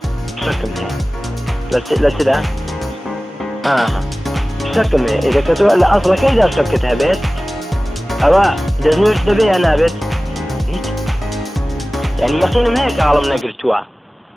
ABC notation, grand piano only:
X:1
M:4/4
L:1/16
Q:"Swing 16ths" 1/4=125
K:Dblyd
V:1 name="Grand piano"
[B,,DFBd]2 z [B,,DFBd]3 [B,,DFBd]2 z [B,,DFBd] z2 [B,,DFBd] z3 | [A,EGAc]2 z [A,EGAc]3 [A,EGAc]2 z [A,EGAc] z2 [A,EGAc] z3 | [D,EFAd]2 z [D,EFAd]3 [D,EFAd]2 z [D,EFAd] [D,EFAe] z2 [D,EFAe]2 z | [F,EFAc]2 z [F,EFAc]3 [F,EFAc]2 z [F,EFAc] [F,EFAe] z2 [F,EFAe]2 z |
[B,,DFBd]2 z [B,,DFBd]3 [B,,DFBd]2 z [B,,DFBd] [B,,DFBe] z2 [B,,DFBe]2 z | [A,EGAc]2 z [A,EGAc]3 [A,EGAc]2 z [A,EGAc] [A,EGAc] z2 [A,EGAe]2 z | [D,EFAd]2 z [D,EFAd]3 [D,EFAd]2 z [D,EFAd] [D,EFAe] z2 [D,EFAe]2 z |]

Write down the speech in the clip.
شکم هەیە. لە چدا؟ ئاها. شکم هەیە. ئێدەکە تۆ لە ئەسڵەکەیدا شکت هەبێت ئەوە دەستێژ دەبێ یا نابێت؟ نیت. يعني يقينم هيك عالم نقرتوا.